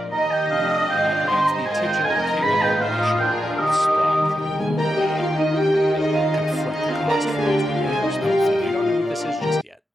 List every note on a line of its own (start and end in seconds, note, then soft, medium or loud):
0.00 0.11 A#1 medium
0.00 0.11 A#2 medium
0.11 0.49 D#2 medium
0.11 0.50 D#2 medium
0.11 0.48 D#4 soft
0.11 0.86 G4 soft
0.11 1.24 D#5 medium
0.11 0.49 D#5 medium
0.11 0.33 A#5 medium
0.31 0.50 G5 medium
0.51 0.89 F1 medium
0.51 0.89 F2 medium
0.51 0.90 D4 soft
0.51 0.89 D#5 soft
0.51 0.72 F5 medium
0.71 0.89 D#5 medium
0.89 1.27 G#1 medium
0.89 1.27 G#2 medium
0.89 1.09 C4 medium
0.89 1.28 F4 medium
0.89 1.28 F5 medium
0.89 1.27 G5 medium
1.09 1.28 D4 medium
1.27 1.65 G1 medium
1.27 1.65 G2 medium
1.27 1.66 D#4 medium
1.27 1.66 G4 medium
1.27 2.03 C5 medium
1.27 1.66 D#5 medium
1.27 1.49 C6 loud
1.47 1.65 A#5 medium
1.66 2.04 G#1 medium
1.66 2.04 G#2 medium
1.66 2.04 F4 medium
1.66 2.03 A#4 medium
1.66 2.04 D#5 medium
1.66 1.74 G#5 medium
1.85 2.04 G5 medium
2.04 2.42 F1 medium
2.04 2.42 F2 medium
2.04 2.41 D#4 medium
2.04 2.43 A#4 medium
2.04 2.42 A#4 medium
2.04 2.42 D#5 medium
2.04 2.13 G#5 loud
2.23 2.44 A#5 medium
2.42 2.78 G#1 medium
2.42 2.79 G#2 medium
2.42 2.78 D#4 medium
2.42 2.78 F4 medium
2.42 2.80 G#4 medium
2.42 2.78 B4 medium
2.42 2.64 B5 loud
2.62 2.83 G5 medium
2.80 3.20 A1 medium
2.80 3.20 A2 medium
2.80 3.19 D#4 medium
2.80 3.57 F4 medium
2.80 3.19 F4 medium
2.80 3.19 C5 medium
2.80 3.00 F5 medium
3.01 3.10 D#5 medium
3.10 3.19 F5 medium
3.19 3.58 A#1 medium
3.19 3.58 A#2 medium
3.19 3.58 D4 medium
3.19 3.58 G#4 medium
3.19 3.57 A#4 medium
3.19 3.33 G5 medium
3.50 3.60 F5 medium
3.58 4.58 D#2 medium
3.58 4.58 D#3 medium
3.58 3.65 D#3 soft
3.58 4.38 D#4 medium
3.58 4.58 G4 medium
3.58 4.37 G4 medium
3.58 4.56 A#4 medium
3.58 4.38 D#5 medium
3.67 3.74 D#3 soft
3.75 3.81 D#3 soft
3.83 3.89 D#3 soft
3.98 4.05 D#3 soft
4.06 4.12 D#3 soft
4.13 4.19 D#3 soft
4.20 4.27 D#3 medium
4.28 4.35 D#3 medium
4.36 4.42 D#3 soft
4.36 4.47 G4 medium
4.36 4.57 G5 medium
4.44 4.50 D#3 medium
4.51 4.57 D#3 medium
4.57 4.66 D#3 medium
4.57 4.77 G#4 medium
4.57 4.66 G#5 medium
4.67 4.74 D#3 medium
4.77 7.04 D#2 medium
4.77 5.32 D#3 medium
4.77 7.04 D#3 medium
4.77 4.96 A#3 medium
4.77 4.96 G4 medium
4.77 4.86 A#4 medium
4.77 4.96 G5 medium
4.77 4.85 A#5 medium
4.97 5.17 D#4 medium
4.97 5.06 G4 medium
4.97 5.17 A#4 medium
4.97 5.17 D#5 soft
4.97 5.17 G5 medium
5.16 5.37 A#3 medium
5.16 5.26 F4 medium
5.16 5.37 G4 soft
5.16 5.25 F5 medium
5.16 5.36 G5 medium
5.36 5.56 D#4 soft
5.36 5.55 D#4 medium
5.36 5.56 A#4 soft
5.36 5.55 D#5 medium
5.55 5.73 A#3 medium
5.55 5.73 G4 medium
5.55 5.94 G4 medium
5.55 5.73 G5 medium
5.55 5.94 G5 medium
5.75 5.93 D#4 medium
5.75 5.94 A#4 medium
5.75 5.93 D#5 medium
5.94 6.51 D#4 medium
5.94 6.12 D#4 medium
5.94 6.12 G#4 medium
5.94 6.51 D#5 medium
5.94 6.12 D#5 medium
6.13 6.32 C4 medium
6.13 6.32 F4 medium
6.13 6.32 F5 medium
6.32 6.51 D#4 medium
6.32 6.51 G#4 medium
6.32 6.51 D#5 medium
6.51 6.70 C4 medium
6.51 6.71 F4 medium
6.51 6.70 F5 medium
6.70 6.88 D#4 medium
6.70 6.88 G#4 medium
6.70 6.88 D#5 medium
6.89 7.08 C4 medium
6.89 7.06 F4 medium
6.89 7.08 F5 medium
7.07 7.83 D2 medium
7.07 7.82 D3 medium
7.07 7.25 D4 medium
7.07 7.25 F4 medium
7.07 7.21 A#4 loud
7.07 7.26 D5 medium
7.07 7.17 A#5 medium
7.26 7.46 A#3 medium
7.26 7.44 D4 medium
7.26 7.47 F5 medium
7.37 7.46 G#4 medium
7.37 7.46 G#5 medium
7.45 7.63 D4 medium
7.45 7.64 F4 medium
7.45 7.58 G4 medium
7.45 7.65 D5 medium
7.45 7.75 G5 medium
7.64 7.84 A#3 medium
7.64 7.84 D4 medium
7.64 7.84 F5 medium
7.74 7.79 F4 medium
7.74 7.84 F5 medium
7.83 8.23 C2 medium
7.83 8.23 C3 medium
7.83 8.01 C4 medium
7.83 7.92 G#4 medium
7.83 8.01 G#4 medium
7.83 8.02 C5 medium
7.83 8.02 G#5 medium
8.02 8.11 D#4 medium
8.02 8.22 D#4 medium
8.02 8.23 C5 medium
8.02 8.22 D#5 medium
8.21 9.21 A#1 medium
8.21 8.78 A#2 medium
8.21 9.21 A#2 medium
8.21 8.41 F4 medium
8.21 8.61 G4 medium
8.21 8.41 A#4 medium
8.21 8.41 F5 medium
8.21 8.62 G5 medium
8.42 8.62 D#4 medium
8.42 8.60 F4 soft
8.42 8.62 D#5 soft
8.61 9.01 F4 medium
8.61 8.80 F4 soft
8.61 8.82 A#4 soft
8.61 8.81 F5 soft
8.61 9.01 F5 medium
8.81 9.01 D#4 soft
8.81 9.00 F4 soft
8.81 9.01 D#5 soft
9.01 9.20 F4 soft
9.01 9.20 A#4 soft
9.01 9.20 D5 soft
9.20 9.41 D4 medium
9.20 9.41 D5 soft
9.20 9.41 F5 soft
9.40 9.61 D#2 medium
9.40 9.61 D#3 medium
9.40 9.59 A#3 medium
9.40 9.59 G4 medium
9.40 9.59 A#4 medium
9.40 9.59 G5 medium
9.40 9.49 A#5 medium